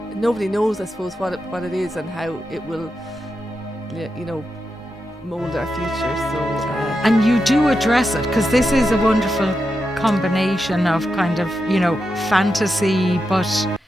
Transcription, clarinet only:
5.40 E4
6.73 G#4
7.18 F#4
8.05 E4
9.39 D#4
9.85 C#4
10.72 D#4
12.02 F#4
12.44 E4
13.31 D#4

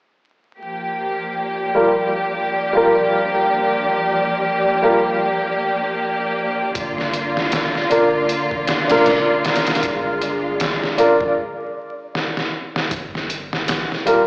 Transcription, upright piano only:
1.75 G3 F4 A#4
2.73 G3 F4 A#4
4.82 G3 F4 A#4
7.90 D4 F4 A#4
8.88 D4 F4 A#4
10.98 D4 F4 A#4
14.06 G3 F4 A#4

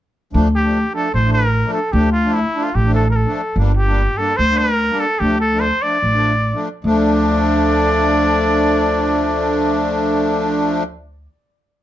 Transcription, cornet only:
0.55 G4
0.95 A4
1.14 C5
1.33 A#4
1.73 A4
1.92 G4
2.12 F4
2.34 E4
2.64 F4
2.75 G4
2.94 A4
3.10 A#4
3.16 A4
3.76 G4
4.17 A4
4.37 C5
4.57 A#4
5.00 A4
5.19 G4
5.40 A4
5.60 C5
5.82 D5
6.85 D5

